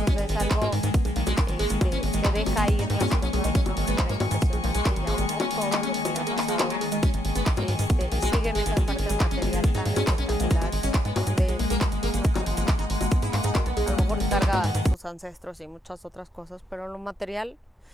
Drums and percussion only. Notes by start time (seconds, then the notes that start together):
0.07 kick, closed hi-hat, high bongo, shaker
0.18 closed hi-hat, shaker
0.29 open hi-hat
0.40 closed hi-hat, shaker
0.51 kick, clap, closed hi-hat, shaker
0.62 closed hi-hat, high bongo, shaker
0.72 open hi-hat
0.83 closed hi-hat, shaker
0.94 kick, closed hi-hat, shaker
1.05 closed hi-hat, shaker
1.16 open hi-hat
1.26 closed hi-hat, high bongo, shaker
1.38 kick, clap, closed hi-hat, shaker
1.48 closed hi-hat, shaker
1.59 open hi-hat
1.70 closed hi-hat, shaker
1.81 kick, closed hi-hat, high bongo, shaker
1.92 closed hi-hat, shaker
2.03 open hi-hat
2.13 closed hi-hat, shaker
2.25 kick, clap, closed hi-hat, shaker
2.35 closed hi-hat, shaker
2.46 open hi-hat, high bongo
2.57 closed hi-hat, shaker
2.68 kick, closed hi-hat, shaker
2.79 closed hi-hat, shaker
2.90 open hi-hat
3.00 closed hi-hat, high bongo, shaker
3.12 kick, clap, closed hi-hat, shaker
3.22 closed hi-hat, shaker
3.33 open hi-hat
3.44 closed hi-hat, shaker
3.55 kick, closed hi-hat, shaker
3.66 closed hi-hat, high bongo, shaker
3.77 open hi-hat
3.87 closed hi-hat, shaker
3.98 kick, clap, closed hi-hat, shaker
4.09 closed hi-hat, shaker
4.20 open hi-hat, high bongo
4.31 closed hi-hat, shaker
4.42 kick, closed hi-hat, shaker
4.53 closed hi-hat, shaker
4.64 open hi-hat
4.75 closed hi-hat, shaker
4.85 kick, clap, closed hi-hat, high bongo, shaker
4.96 closed hi-hat, shaker
5.07 open hi-hat
5.18 closed hi-hat, shaker
5.29 closed hi-hat, shaker
5.40 closed hi-hat, high bongo, shaker
5.51 open hi-hat
5.61 closed hi-hat, shaker
5.72 clap, closed hi-hat, shaker
5.83 closed hi-hat, shaker
5.94 open hi-hat
6.05 closed hi-hat, high bongo, shaker
6.15 closed hi-hat, shaker
6.26 closed hi-hat, shaker
6.38 clap, open hi-hat
6.48 closed hi-hat, shaker
6.59 clap, closed hi-hat, high bongo, shaker
6.70 closed hi-hat, shaker
6.81 open hi-hat
6.92 closed hi-hat, shaker
7.03 kick, closed hi-hat, high bongo, shaker
7.14 closed hi-hat, shaker
7.25 open hi-hat
7.35 closed hi-hat, shaker
7.46 kick, clap, closed hi-hat, shaker
7.56 closed hi-hat, high bongo, shaker
7.68 open hi-hat
7.79 closed hi-hat, shaker
7.90 kick, closed hi-hat, shaker
8.01 closed hi-hat, shaker
8.12 open hi-hat
8.22 closed hi-hat, high bongo, shaker
8.33 kick, clap, closed hi-hat, shaker
8.44 closed hi-hat, shaker
8.55 open hi-hat
8.66 closed hi-hat, shaker
8.77 kick, closed hi-hat, high bongo, shaker
8.88 closed hi-hat, shaker
8.99 open hi-hat
9.09 closed hi-hat, shaker
9.20 kick, clap, closed hi-hat, shaker
9.31 closed hi-hat, shaker
9.42 open hi-hat, high bongo
9.53 closed hi-hat, shaker
9.64 kick, closed hi-hat, shaker
9.74 closed hi-hat, shaker
9.85 open hi-hat
9.96 closed hi-hat, high bongo, shaker
10.07 kick, clap, closed hi-hat, shaker
10.18 closed hi-hat, shaker
10.29 open hi-hat
10.40 closed hi-hat, shaker
10.50 kick, closed hi-hat, shaker
10.61 closed hi-hat, high bongo, shaker
10.72 open hi-hat
10.83 closed hi-hat, shaker
10.94 kick, clap, closed hi-hat, shaker
11.05 closed hi-hat, shaker
11.16 open hi-hat, high bongo
11.27 closed hi-hat, shaker
11.38 kick, closed hi-hat, shaker
11.48 closed hi-hat, shaker
11.59 open hi-hat
11.70 closed hi-hat, shaker
11.81 kick, clap, closed hi-hat, high bongo, shaker
11.92 closed hi-hat, shaker
12.03 open hi-hat
12.14 closed hi-hat, shaker
12.24 kick, closed hi-hat, shaker
12.35 closed hi-hat, high bongo, shaker
12.46 open hi-hat
12.57 closed hi-hat, shaker
12.68 kick, clap, closed hi-hat, shaker
12.79 closed hi-hat, shaker
12.90 open hi-hat
13.01 closed hi-hat, high bongo, shaker
13.11 kick, closed hi-hat, shaker
13.22 closed hi-hat, shaker
13.33 clap, open hi-hat
13.43 closed hi-hat, shaker
13.55 kick, clap, closed hi-hat, high bongo, shaker
13.66 closed hi-hat, shaker
13.77 open hi-hat
13.87 closed hi-hat, shaker
13.98 kick, closed hi-hat, high bongo, shaker
14.09 closed hi-hat, shaker
14.20 open hi-hat
14.31 closed hi-hat, shaker
14.42 kick, clap, closed hi-hat, shaker
14.53 closed hi-hat, high bongo, shaker
14.64 open hi-hat
14.75 closed hi-hat, shaker
14.85 kick, closed hi-hat, shaker